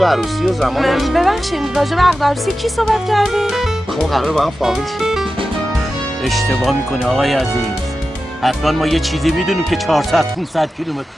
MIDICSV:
0, 0, Header, 1, 9, 480
1, 0, Start_track
1, 0, Key_signature, 5, "minor"
1, 0, Tempo, 377358
1, 1744, Time_signature, 4, 2, 24, 8
1, 13160, End_track
2, 0, Start_track
2, 0, Title_t, "Trumpet section"
2, 0, Program_c, 0, 61
2, 7038, Note_on_c, 0, 61, 99
2, 7038, Note_on_c, 0, 70, 92
2, 7043, Note_on_c, 0, 67, 94
2, 7044, Note_on_c, 0, 75, 108
2, 7477, Note_off_c, 0, 61, 0
2, 7477, Note_off_c, 0, 70, 0
2, 7480, Note_off_c, 0, 67, 0
2, 7481, Note_off_c, 0, 75, 0
2, 7512, Note_on_c, 0, 70, 97
2, 7513, Note_on_c, 0, 73, 113
2, 7514, Note_on_c, 0, 59, 88
2, 7517, Note_on_c, 0, 66, 97
2, 7954, Note_off_c, 0, 70, 0
2, 7955, Note_off_c, 0, 59, 0
2, 7955, Note_off_c, 0, 73, 0
2, 7956, Note_off_c, 0, 66, 0
2, 7985, Note_on_c, 0, 66, 112
2, 7987, Note_on_c, 0, 71, 101
2, 7987, Note_on_c, 0, 82, 114
2, 7993, Note_on_c, 0, 75, 106
2, 8430, Note_off_c, 0, 66, 0
2, 8431, Note_off_c, 0, 71, 0
2, 8431, Note_off_c, 0, 82, 0
2, 8435, Note_off_c, 0, 75, 0
2, 8462, Note_on_c, 0, 66, 98
2, 8464, Note_on_c, 0, 80, 105
2, 8470, Note_on_c, 0, 71, 101
2, 8470, Note_on_c, 0, 75, 90
2, 8940, Note_off_c, 0, 71, 0
2, 8943, Note_off_c, 0, 66, 0
2, 8944, Note_off_c, 0, 80, 0
2, 8946, Note_off_c, 0, 75, 0
2, 8948, Note_on_c, 0, 70, 95
2, 8951, Note_on_c, 0, 63, 92
2, 8952, Note_on_c, 0, 78, 107
2, 8955, Note_on_c, 0, 71, 90
2, 9420, Note_off_c, 0, 63, 0
2, 9420, Note_off_c, 0, 78, 0
2, 9425, Note_off_c, 0, 70, 0
2, 9429, Note_off_c, 0, 71, 0
2, 9432, Note_on_c, 0, 73, 106
2, 9434, Note_on_c, 0, 69, 99
2, 9435, Note_on_c, 0, 63, 100
2, 9435, Note_on_c, 0, 78, 115
2, 9874, Note_off_c, 0, 73, 0
2, 9875, Note_off_c, 0, 69, 0
2, 9876, Note_off_c, 0, 63, 0
2, 9876, Note_off_c, 0, 78, 0
2, 9909, Note_on_c, 0, 57, 91
2, 9914, Note_on_c, 0, 73, 97
2, 9918, Note_on_c, 0, 63, 89
2, 9918, Note_on_c, 0, 66, 88
2, 10353, Note_off_c, 0, 57, 0
2, 10355, Note_off_c, 0, 73, 0
2, 10357, Note_off_c, 0, 66, 0
2, 10358, Note_off_c, 0, 63, 0
2, 10402, Note_on_c, 0, 72, 102
2, 10406, Note_on_c, 0, 62, 79
2, 10406, Note_on_c, 0, 66, 91
2, 10407, Note_on_c, 0, 57, 80
2, 10696, Note_off_c, 0, 66, 0
2, 10701, Note_off_c, 0, 72, 0
2, 10703, Note_off_c, 0, 57, 0
2, 10703, Note_off_c, 0, 62, 0
2, 10707, Note_on_c, 0, 60, 95
2, 10707, Note_on_c, 0, 69, 87
2, 10710, Note_on_c, 0, 74, 99
2, 10711, Note_on_c, 0, 66, 87
2, 10800, Note_off_c, 0, 60, 0
2, 10801, Note_off_c, 0, 69, 0
2, 10802, Note_off_c, 0, 74, 0
2, 10803, Note_off_c, 0, 66, 0
2, 10819, Note_on_c, 0, 72, 79
2, 10873, Note_off_c, 0, 72, 0
2, 10881, Note_on_c, 0, 60, 85
2, 10883, Note_on_c, 0, 66, 91
2, 10883, Note_on_c, 0, 69, 90
2, 10884, Note_on_c, 0, 74, 109
2, 11353, Note_off_c, 0, 60, 0
2, 11353, Note_off_c, 0, 66, 0
2, 11353, Note_off_c, 0, 69, 0
2, 11354, Note_off_c, 0, 74, 0
2, 11360, Note_on_c, 0, 59, 89
2, 11361, Note_on_c, 0, 73, 104
2, 11363, Note_on_c, 0, 68, 93
2, 11365, Note_on_c, 0, 64, 104
2, 11823, Note_off_c, 0, 68, 0
2, 11832, Note_off_c, 0, 59, 0
2, 11833, Note_off_c, 0, 73, 0
2, 11835, Note_off_c, 0, 64, 0
2, 11838, Note_on_c, 0, 75, 101
2, 11838, Note_on_c, 0, 76, 100
2, 11839, Note_on_c, 0, 68, 101
2, 11842, Note_on_c, 0, 82, 124
2, 12311, Note_off_c, 0, 75, 0
2, 12311, Note_off_c, 0, 76, 0
2, 12312, Note_off_c, 0, 68, 0
2, 12313, Note_off_c, 0, 82, 0
2, 12320, Note_on_c, 0, 64, 89
2, 12325, Note_on_c, 0, 71, 92
2, 12326, Note_on_c, 0, 75, 95
2, 12329, Note_on_c, 0, 80, 106
2, 12777, Note_off_c, 0, 75, 0
2, 12781, Note_off_c, 0, 71, 0
2, 12783, Note_off_c, 0, 64, 0
2, 12792, Note_on_c, 0, 75, 100
2, 12796, Note_on_c, 0, 71, 96
2, 12797, Note_off_c, 0, 80, 0
2, 12798, Note_on_c, 0, 64, 94
2, 12798, Note_on_c, 0, 78, 105
2, 13160, Note_off_c, 0, 64, 0
2, 13160, Note_off_c, 0, 71, 0
2, 13160, Note_off_c, 0, 75, 0
2, 13160, Note_off_c, 0, 78, 0
2, 13160, End_track
3, 0, Start_track
3, 0, Title_t, "Tenor saxophone"
3, 0, Program_c, 1, 66
3, 0, Note_on_c, 1, 71, 102
3, 131, Note_off_c, 1, 71, 0
3, 138, Note_on_c, 1, 68, 101
3, 317, Note_on_c, 1, 63, 92
3, 336, Note_off_c, 1, 68, 0
3, 618, Note_off_c, 1, 63, 0
3, 624, Note_on_c, 1, 59, 81
3, 812, Note_on_c, 1, 60, 96
3, 831, Note_off_c, 1, 59, 0
3, 1126, Note_on_c, 1, 62, 112
3, 1145, Note_off_c, 1, 60, 0
3, 1315, Note_on_c, 1, 63, 96
3, 1334, Note_off_c, 1, 62, 0
3, 1597, Note_off_c, 1, 63, 0
3, 1618, Note_on_c, 1, 65, 91
3, 1794, Note_on_c, 1, 67, 96
3, 1813, Note_off_c, 1, 65, 0
3, 2729, Note_off_c, 1, 67, 0
3, 3721, Note_on_c, 1, 66, 94
3, 4001, Note_on_c, 1, 68, 104
3, 4020, Note_off_c, 1, 66, 0
3, 4169, Note_on_c, 1, 70, 94
3, 4188, Note_off_c, 1, 68, 0
3, 4464, Note_off_c, 1, 70, 0
3, 4478, Note_on_c, 1, 71, 113
3, 4626, Note_off_c, 1, 71, 0
3, 4656, Note_on_c, 1, 69, 93
3, 4831, Note_off_c, 1, 69, 0
3, 5895, Note_on_c, 1, 66, 106
3, 6077, Note_on_c, 1, 68, 97
3, 6096, Note_off_c, 1, 66, 0
3, 6349, Note_off_c, 1, 68, 0
3, 6357, Note_on_c, 1, 69, 123
3, 6523, Note_off_c, 1, 69, 0
3, 6567, Note_on_c, 1, 67, 93
3, 6744, Note_off_c, 1, 67, 0
3, 13160, End_track
4, 0, Start_track
4, 0, Title_t, "Grand piano"
4, 0, Program_c, 2, 0
4, 1077, Note_on_c, 2, 60, 78
4, 1083, Note_on_c, 2, 63, 67
4, 1087, Note_on_c, 2, 66, 65
4, 1097, Note_on_c, 2, 71, 81
4, 1702, Note_off_c, 2, 60, 0
4, 1705, Note_off_c, 2, 63, 0
4, 1707, Note_off_c, 2, 66, 0
4, 1712, Note_off_c, 2, 71, 0
4, 2998, Note_on_c, 2, 59, 70
4, 3000, Note_on_c, 2, 64, 62
4, 3013, Note_on_c, 2, 69, 59
4, 3017, Note_on_c, 2, 73, 76
4, 3622, Note_off_c, 2, 59, 0
4, 3623, Note_off_c, 2, 64, 0
4, 3630, Note_off_c, 2, 69, 0
4, 3632, Note_off_c, 2, 73, 0
4, 4919, Note_on_c, 2, 60, 61
4, 4928, Note_on_c, 2, 63, 62
4, 4931, Note_on_c, 2, 66, 61
4, 4942, Note_on_c, 2, 69, 70
4, 5543, Note_off_c, 2, 60, 0
4, 5547, Note_off_c, 2, 63, 0
4, 5549, Note_off_c, 2, 66, 0
4, 5554, Note_off_c, 2, 69, 0
4, 6831, Note_on_c, 2, 58, 65
4, 6844, Note_on_c, 2, 61, 68
4, 6847, Note_on_c, 2, 64, 62
4, 6857, Note_on_c, 2, 67, 75
4, 7458, Note_off_c, 2, 58, 0
4, 7465, Note_off_c, 2, 61, 0
4, 7467, Note_off_c, 2, 64, 0
4, 7471, Note_off_c, 2, 67, 0
4, 13160, End_track
5, 0, Start_track
5, 0, Title_t, "Saxophone section"
5, 0, Program_c, 3, 65
5, 1077, Note_on_c, 3, 69, 108
5, 1078, Note_on_c, 3, 60, 101
5, 1081, Note_on_c, 3, 63, 98
5, 1085, Note_on_c, 3, 54, 108
5, 1199, Note_off_c, 3, 60, 0
5, 1199, Note_off_c, 3, 69, 0
5, 1201, Note_off_c, 3, 63, 0
5, 1203, Note_off_c, 3, 54, 0
5, 2526, Note_on_c, 3, 55, 94
5, 2530, Note_on_c, 3, 61, 90
5, 2535, Note_on_c, 3, 59, 86
5, 2535, Note_on_c, 3, 69, 98
5, 2644, Note_off_c, 3, 55, 0
5, 2647, Note_off_c, 3, 61, 0
5, 2650, Note_off_c, 3, 59, 0
5, 2650, Note_off_c, 3, 69, 0
5, 3001, Note_on_c, 3, 61, 88
5, 3002, Note_on_c, 3, 55, 94
5, 3002, Note_on_c, 3, 59, 90
5, 3008, Note_on_c, 3, 69, 119
5, 3624, Note_off_c, 3, 55, 0
5, 3624, Note_off_c, 3, 59, 0
5, 3624, Note_off_c, 3, 61, 0
5, 3627, Note_off_c, 3, 69, 0
5, 3670, Note_on_c, 3, 70, 117
5, 3673, Note_on_c, 3, 54, 100
5, 3674, Note_on_c, 3, 59, 92
5, 3674, Note_on_c, 3, 61, 92
5, 3875, Note_off_c, 3, 70, 0
5, 3877, Note_off_c, 3, 54, 0
5, 3877, Note_off_c, 3, 61, 0
5, 3878, Note_off_c, 3, 59, 0
5, 4435, Note_on_c, 3, 69, 127
5, 4440, Note_on_c, 3, 53, 116
5, 4442, Note_on_c, 3, 63, 102
5, 4448, Note_on_c, 3, 57, 101
5, 4557, Note_off_c, 3, 69, 0
5, 4560, Note_off_c, 3, 53, 0
5, 4562, Note_off_c, 3, 63, 0
5, 4565, Note_off_c, 3, 57, 0
5, 6828, Note_on_c, 3, 52, 106
5, 6830, Note_on_c, 3, 61, 104
5, 6831, Note_on_c, 3, 63, 104
5, 6834, Note_on_c, 3, 67, 124
5, 6952, Note_off_c, 3, 52, 0
5, 6954, Note_off_c, 3, 61, 0
5, 6954, Note_off_c, 3, 63, 0
5, 6956, Note_off_c, 3, 67, 0
5, 7311, Note_on_c, 3, 61, 98
5, 7316, Note_on_c, 3, 54, 91
5, 7317, Note_on_c, 3, 44, 101
5, 7318, Note_on_c, 3, 70, 115
5, 7324, Note_on_c, 3, 59, 93
5, 7434, Note_off_c, 3, 61, 0
5, 7437, Note_off_c, 3, 54, 0
5, 7438, Note_off_c, 3, 44, 0
5, 7439, Note_off_c, 3, 70, 0
5, 7442, Note_off_c, 3, 59, 0
5, 13160, End_track
6, 0, Start_track
6, 0, Title_t, "Trombone section"
6, 0, Program_c, 4, 61
6, 7013, Note_on_c, 4, 58, 101
6, 7018, Note_on_c, 4, 63, 102
6, 7020, Note_on_c, 4, 55, 106
6, 7464, Note_off_c, 4, 58, 0
6, 7466, Note_off_c, 4, 63, 0
6, 7468, Note_off_c, 4, 55, 0
6, 7495, Note_on_c, 4, 51, 92
6, 7495, Note_on_c, 4, 61, 98
6, 7497, Note_on_c, 4, 54, 91
6, 7945, Note_off_c, 4, 51, 0
6, 7945, Note_off_c, 4, 61, 0
6, 7946, Note_off_c, 4, 54, 0
6, 7970, Note_on_c, 4, 54, 96
6, 7973, Note_on_c, 4, 46, 100
6, 7979, Note_on_c, 4, 51, 97
6, 8423, Note_off_c, 4, 54, 0
6, 8424, Note_off_c, 4, 46, 0
6, 8427, Note_off_c, 4, 51, 0
6, 8470, Note_on_c, 4, 59, 101
6, 8472, Note_on_c, 4, 51, 93
6, 8476, Note_on_c, 4, 56, 88
6, 8946, Note_off_c, 4, 59, 0
6, 8947, Note_off_c, 4, 51, 0
6, 8949, Note_off_c, 4, 56, 0
6, 8959, Note_on_c, 4, 59, 94
6, 8961, Note_on_c, 4, 63, 99
6, 8961, Note_on_c, 4, 66, 95
6, 9419, Note_off_c, 4, 66, 0
6, 9431, Note_off_c, 4, 59, 0
6, 9431, Note_on_c, 4, 61, 96
6, 9432, Note_off_c, 4, 63, 0
6, 9434, Note_on_c, 4, 57, 104
6, 9434, Note_on_c, 4, 66, 98
6, 9874, Note_off_c, 4, 61, 0
6, 9875, Note_off_c, 4, 57, 0
6, 9876, Note_off_c, 4, 66, 0
6, 9891, Note_on_c, 4, 54, 88
6, 9893, Note_on_c, 4, 57, 88
6, 9894, Note_on_c, 4, 61, 89
6, 10343, Note_off_c, 4, 54, 0
6, 10344, Note_off_c, 4, 57, 0
6, 10345, Note_off_c, 4, 61, 0
6, 10366, Note_on_c, 4, 54, 78
6, 10371, Note_on_c, 4, 57, 89
6, 10372, Note_on_c, 4, 60, 84
6, 10661, Note_off_c, 4, 54, 0
6, 10666, Note_off_c, 4, 57, 0
6, 10677, Note_on_c, 4, 54, 86
6, 10682, Note_on_c, 4, 57, 77
6, 10686, Note_off_c, 4, 60, 0
6, 10686, Note_on_c, 4, 62, 81
6, 10784, Note_off_c, 4, 54, 0
6, 10787, Note_off_c, 4, 57, 0
6, 10789, Note_off_c, 4, 62, 0
6, 10837, Note_on_c, 4, 57, 92
6, 10840, Note_on_c, 4, 62, 96
6, 10845, Note_on_c, 4, 54, 89
6, 11331, Note_off_c, 4, 57, 0
6, 11332, Note_off_c, 4, 62, 0
6, 11335, Note_off_c, 4, 54, 0
6, 11342, Note_on_c, 4, 56, 102
6, 11346, Note_on_c, 4, 61, 96
6, 11347, Note_on_c, 4, 52, 95
6, 11823, Note_off_c, 4, 56, 0
6, 11825, Note_off_c, 4, 52, 0
6, 11825, Note_off_c, 4, 61, 0
6, 11829, Note_on_c, 4, 47, 97
6, 11836, Note_on_c, 4, 58, 99
6, 11839, Note_on_c, 4, 64, 100
6, 12297, Note_off_c, 4, 47, 0
6, 12311, Note_off_c, 4, 58, 0
6, 12312, Note_off_c, 4, 64, 0
6, 12312, Note_on_c, 4, 47, 87
6, 12312, Note_on_c, 4, 52, 88
6, 12318, Note_on_c, 4, 56, 89
6, 12785, Note_off_c, 4, 56, 0
6, 12789, Note_off_c, 4, 47, 0
6, 12789, Note_off_c, 4, 52, 0
6, 12793, Note_on_c, 4, 59, 94
6, 12800, Note_on_c, 4, 56, 100
6, 12805, Note_on_c, 4, 66, 95
6, 13160, Note_off_c, 4, 56, 0
6, 13160, Note_off_c, 4, 59, 0
6, 13160, Note_off_c, 4, 66, 0
6, 13160, End_track
7, 0, Start_track
7, 0, Title_t, "Upright bass"
7, 0, Program_c, 5, 32
7, 0, Note_on_c, 5, 44, 90
7, 282, Note_off_c, 5, 44, 0
7, 295, Note_on_c, 5, 32, 87
7, 765, Note_off_c, 5, 32, 0
7, 778, Note_on_c, 5, 33, 83
7, 1247, Note_off_c, 5, 33, 0
7, 1262, Note_on_c, 5, 35, 97
7, 1729, Note_off_c, 5, 35, 0
7, 1742, Note_on_c, 5, 34, 85
7, 2209, Note_off_c, 5, 34, 0
7, 2221, Note_on_c, 5, 32, 97
7, 2688, Note_off_c, 5, 32, 0
7, 2702, Note_on_c, 5, 33, 91
7, 3169, Note_off_c, 5, 33, 0
7, 3182, Note_on_c, 5, 37, 92
7, 3648, Note_off_c, 5, 37, 0
7, 3660, Note_on_c, 5, 44, 98
7, 4127, Note_off_c, 5, 44, 0
7, 4142, Note_on_c, 5, 42, 99
7, 4608, Note_off_c, 5, 42, 0
7, 4622, Note_on_c, 5, 41, 101
7, 4909, Note_off_c, 5, 41, 0
7, 5096, Note_on_c, 5, 39, 109
7, 5559, Note_off_c, 5, 39, 0
7, 5567, Note_on_c, 5, 37, 97
7, 6040, Note_off_c, 5, 37, 0
7, 6048, Note_on_c, 5, 40, 101
7, 6521, Note_off_c, 5, 40, 0
7, 6527, Note_on_c, 5, 39, 102
7, 6820, Note_off_c, 5, 39, 0
7, 7013, Note_on_c, 5, 43, 109
7, 7477, Note_off_c, 5, 43, 0
7, 7484, Note_on_c, 5, 39, 92
7, 7959, Note_off_c, 5, 39, 0
7, 7966, Note_on_c, 5, 32, 89
7, 8440, Note_off_c, 5, 32, 0
7, 8448, Note_on_c, 5, 34, 91
7, 8921, Note_off_c, 5, 34, 0
7, 8927, Note_on_c, 5, 32, 90
7, 9220, Note_off_c, 5, 32, 0
7, 9410, Note_on_c, 5, 33, 93
7, 9572, Note_off_c, 5, 33, 0
7, 9572, Note_on_c, 5, 30, 64
7, 9724, Note_off_c, 5, 30, 0
7, 9731, Note_on_c, 5, 27, 72
7, 9886, Note_off_c, 5, 27, 0
7, 9893, Note_on_c, 5, 37, 94
7, 10184, Note_off_c, 5, 37, 0
7, 10374, Note_on_c, 5, 38, 95
7, 10844, Note_off_c, 5, 38, 0
7, 10854, Note_on_c, 5, 35, 106
7, 11325, Note_off_c, 5, 35, 0
7, 11337, Note_on_c, 5, 37, 93
7, 11806, Note_off_c, 5, 37, 0
7, 11821, Note_on_c, 5, 39, 99
7, 12288, Note_off_c, 5, 39, 0
7, 12298, Note_on_c, 5, 42, 92
7, 12588, Note_off_c, 5, 42, 0
7, 12778, Note_on_c, 5, 44, 97
7, 13160, Note_off_c, 5, 44, 0
7, 13160, End_track
8, 0, Start_track
8, 0, Title_t, "Muted upright bass strokes"
8, 4941, Note_on_c, 9, 29, 46
8, 5068, Note_off_c, 9, 29, 0
8, 6844, Note_on_c, 9, 29, 45
8, 6971, Note_off_c, 9, 29, 0
8, 9236, Note_on_c, 9, 29, 48
8, 9363, Note_off_c, 9, 29, 0
8, 10200, Note_on_c, 9, 29, 45
8, 10328, Note_off_c, 9, 29, 0
8, 12618, Note_on_c, 9, 29, 45
8, 12745, Note_off_c, 9, 29, 0
8, 13160, End_track
9, 0, Start_track
9, 0, Title_t, "Drums"
9, 293, Note_on_c, 9, 44, 60
9, 293, Note_on_c, 9, 51, 88
9, 296, Note_on_c, 9, 36, 26
9, 420, Note_off_c, 9, 44, 0
9, 420, Note_off_c, 9, 51, 0
9, 424, Note_off_c, 9, 36, 0
9, 608, Note_on_c, 9, 51, 60
9, 735, Note_off_c, 9, 51, 0
9, 780, Note_on_c, 9, 36, 22
9, 782, Note_on_c, 9, 51, 81
9, 907, Note_off_c, 9, 36, 0
9, 910, Note_off_c, 9, 51, 0
9, 1262, Note_on_c, 9, 36, 21
9, 1265, Note_on_c, 9, 44, 58
9, 1265, Note_on_c, 9, 51, 86
9, 1389, Note_off_c, 9, 36, 0
9, 1393, Note_off_c, 9, 44, 0
9, 1393, Note_off_c, 9, 51, 0
9, 1569, Note_on_c, 9, 51, 51
9, 1696, Note_off_c, 9, 51, 0
9, 1742, Note_on_c, 9, 36, 25
9, 1745, Note_on_c, 9, 51, 62
9, 1869, Note_off_c, 9, 36, 0
9, 1872, Note_off_c, 9, 51, 0
9, 1905, Note_on_c, 9, 38, 30
9, 2033, Note_off_c, 9, 38, 0
9, 2070, Note_on_c, 9, 38, 55
9, 2197, Note_off_c, 9, 38, 0
9, 2221, Note_on_c, 9, 44, 57
9, 2221, Note_on_c, 9, 51, 77
9, 2222, Note_on_c, 9, 36, 21
9, 2225, Note_on_c, 9, 38, 44
9, 2348, Note_off_c, 9, 44, 0
9, 2348, Note_off_c, 9, 51, 0
9, 2350, Note_off_c, 9, 36, 0
9, 2352, Note_off_c, 9, 38, 0
9, 2530, Note_on_c, 9, 36, 70
9, 2657, Note_off_c, 9, 36, 0
9, 2699, Note_on_c, 9, 51, 74
9, 2702, Note_on_c, 9, 36, 26
9, 2827, Note_off_c, 9, 51, 0
9, 2829, Note_off_c, 9, 36, 0
9, 3180, Note_on_c, 9, 44, 73
9, 3180, Note_on_c, 9, 51, 81
9, 3182, Note_on_c, 9, 36, 26
9, 3308, Note_off_c, 9, 44, 0
9, 3308, Note_off_c, 9, 51, 0
9, 3309, Note_off_c, 9, 36, 0
9, 3657, Note_on_c, 9, 51, 70
9, 3661, Note_on_c, 9, 36, 23
9, 3784, Note_off_c, 9, 51, 0
9, 3788, Note_off_c, 9, 36, 0
9, 4138, Note_on_c, 9, 44, 66
9, 4138, Note_on_c, 9, 51, 100
9, 4141, Note_on_c, 9, 36, 23
9, 4265, Note_off_c, 9, 44, 0
9, 4265, Note_off_c, 9, 51, 0
9, 4268, Note_off_c, 9, 36, 0
9, 4441, Note_on_c, 9, 51, 90
9, 4445, Note_on_c, 9, 38, 46
9, 4568, Note_off_c, 9, 51, 0
9, 4572, Note_off_c, 9, 38, 0
9, 4619, Note_on_c, 9, 36, 25
9, 4746, Note_off_c, 9, 36, 0
9, 4929, Note_on_c, 9, 38, 71
9, 5056, Note_off_c, 9, 38, 0
9, 5094, Note_on_c, 9, 44, 71
9, 5094, Note_on_c, 9, 51, 89
9, 5097, Note_on_c, 9, 36, 23
9, 5222, Note_off_c, 9, 44, 0
9, 5222, Note_off_c, 9, 51, 0
9, 5224, Note_off_c, 9, 36, 0
9, 5395, Note_on_c, 9, 51, 59
9, 5399, Note_on_c, 9, 38, 63
9, 5522, Note_off_c, 9, 51, 0
9, 5526, Note_off_c, 9, 38, 0
9, 5565, Note_on_c, 9, 51, 71
9, 5571, Note_on_c, 9, 36, 19
9, 5692, Note_off_c, 9, 51, 0
9, 5698, Note_off_c, 9, 36, 0
9, 5733, Note_on_c, 9, 38, 29
9, 5860, Note_off_c, 9, 38, 0
9, 5888, Note_on_c, 9, 38, 56
9, 6015, Note_off_c, 9, 38, 0
9, 6041, Note_on_c, 9, 44, 58
9, 6041, Note_on_c, 9, 51, 83
9, 6048, Note_on_c, 9, 36, 31
9, 6168, Note_off_c, 9, 44, 0
9, 6168, Note_off_c, 9, 51, 0
9, 6175, Note_off_c, 9, 36, 0
9, 6207, Note_on_c, 9, 38, 32
9, 6334, Note_off_c, 9, 38, 0
9, 6348, Note_on_c, 9, 51, 60
9, 6365, Note_on_c, 9, 38, 60
9, 6475, Note_off_c, 9, 51, 0
9, 6492, Note_off_c, 9, 38, 0
9, 6680, Note_on_c, 9, 38, 71
9, 6807, Note_off_c, 9, 38, 0
9, 6837, Note_on_c, 9, 38, 105
9, 6964, Note_off_c, 9, 38, 0
9, 7004, Note_on_c, 9, 44, 62
9, 7008, Note_on_c, 9, 38, 67
9, 7131, Note_off_c, 9, 44, 0
9, 7135, Note_off_c, 9, 38, 0
9, 7312, Note_on_c, 9, 36, 93
9, 7313, Note_on_c, 9, 49, 96
9, 7440, Note_off_c, 9, 36, 0
9, 7440, Note_off_c, 9, 49, 0
9, 7484, Note_on_c, 9, 36, 23
9, 7611, Note_off_c, 9, 36, 0
9, 7967, Note_on_c, 9, 36, 20
9, 7967, Note_on_c, 9, 44, 66
9, 7967, Note_on_c, 9, 51, 85
9, 8094, Note_off_c, 9, 36, 0
9, 8094, Note_off_c, 9, 44, 0
9, 8094, Note_off_c, 9, 51, 0
9, 8276, Note_on_c, 9, 38, 66
9, 8403, Note_off_c, 9, 38, 0
9, 8445, Note_on_c, 9, 51, 74
9, 8448, Note_on_c, 9, 36, 28
9, 8573, Note_off_c, 9, 51, 0
9, 8575, Note_off_c, 9, 36, 0
9, 8922, Note_on_c, 9, 44, 59
9, 8922, Note_on_c, 9, 51, 86
9, 8929, Note_on_c, 9, 36, 31
9, 9049, Note_off_c, 9, 44, 0
9, 9049, Note_off_c, 9, 51, 0
9, 9056, Note_off_c, 9, 36, 0
9, 9407, Note_on_c, 9, 51, 65
9, 9410, Note_on_c, 9, 36, 27
9, 9535, Note_off_c, 9, 51, 0
9, 9537, Note_off_c, 9, 36, 0
9, 9715, Note_on_c, 9, 51, 62
9, 9842, Note_off_c, 9, 51, 0
9, 9886, Note_on_c, 9, 44, 69
9, 9886, Note_on_c, 9, 51, 89
9, 9890, Note_on_c, 9, 38, 44
9, 9892, Note_on_c, 9, 36, 29
9, 10013, Note_off_c, 9, 44, 0
9, 10013, Note_off_c, 9, 51, 0
9, 10017, Note_off_c, 9, 38, 0
9, 10019, Note_off_c, 9, 36, 0
9, 10200, Note_on_c, 9, 36, 63
9, 10200, Note_on_c, 9, 51, 59
9, 10327, Note_off_c, 9, 51, 0
9, 10328, Note_off_c, 9, 36, 0
9, 10368, Note_on_c, 9, 51, 81
9, 10375, Note_on_c, 9, 36, 26
9, 10495, Note_off_c, 9, 51, 0
9, 10502, Note_off_c, 9, 36, 0
9, 10852, Note_on_c, 9, 44, 80
9, 10852, Note_on_c, 9, 51, 85
9, 10855, Note_on_c, 9, 36, 27
9, 10979, Note_off_c, 9, 44, 0
9, 10979, Note_off_c, 9, 51, 0
9, 10982, Note_off_c, 9, 36, 0
9, 11329, Note_on_c, 9, 51, 71
9, 11335, Note_on_c, 9, 36, 25
9, 11456, Note_off_c, 9, 51, 0
9, 11463, Note_off_c, 9, 36, 0
9, 11813, Note_on_c, 9, 44, 58
9, 11813, Note_on_c, 9, 51, 83
9, 11818, Note_on_c, 9, 36, 28
9, 11941, Note_off_c, 9, 44, 0
9, 11941, Note_off_c, 9, 51, 0
9, 11945, Note_off_c, 9, 36, 0
9, 12292, Note_on_c, 9, 51, 77
9, 12299, Note_on_c, 9, 36, 27
9, 12419, Note_off_c, 9, 51, 0
9, 12426, Note_off_c, 9, 36, 0
9, 12771, Note_on_c, 9, 44, 66
9, 12771, Note_on_c, 9, 51, 78
9, 12779, Note_on_c, 9, 36, 23
9, 12898, Note_off_c, 9, 44, 0
9, 12898, Note_off_c, 9, 51, 0
9, 12906, Note_off_c, 9, 36, 0
9, 13088, Note_on_c, 9, 51, 64
9, 13160, Note_off_c, 9, 51, 0
9, 13160, End_track
0, 0, End_of_file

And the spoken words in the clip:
و عروسی و زمانش ببخشین راجع به عقد عروسی کی صحبت کردی؟ آخه ما قرار با هم فامیل شیم. اشتباه می‌کنه آقای عزیز. حتما ما یه چیزی می‌دونیم که 400 500 کیلومتر.